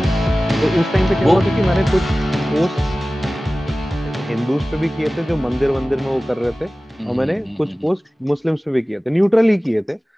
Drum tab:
CC |x---x-----------|x---------------|----------------|----------------|
HH |----------------|o-o-o-o-o-o-o-o-|o-o-o-o-o-o-o-o-|o-o-o-o-o-o-o-o-|
SD |----o---o-------|----o-------o---|----o-------o---|----o-------o---|
T1 |----------oo----|----------------|----------------|----------------|
T2 |------------o---|----------------|----------------|----------------|
FT |--------------oo|----------------|----------------|----------------|
BD |o-o-----o-------|o-o-----o-----o-|o-o-----o-----o-|o-o-----o-----o-|

CC |----------------|
HH |o-o-o-o-o-o-o-o-|
SD |o-ooo-ooo-ooo-oo|
T1 |----------------|
T2 |----------------|
FT |----------------|
BD |o-------o-------|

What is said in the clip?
तो उस टाइम पे क्या हुआ था कि मैंने कुछ पोस्ट हिंदूज पे भी किए थे जो मंदिर वंदिर में वो कर रहे थे और मैंने कुछ पोस्ट मुस्लिम्स पे भी किए थे न्यूट्रल ही किए थे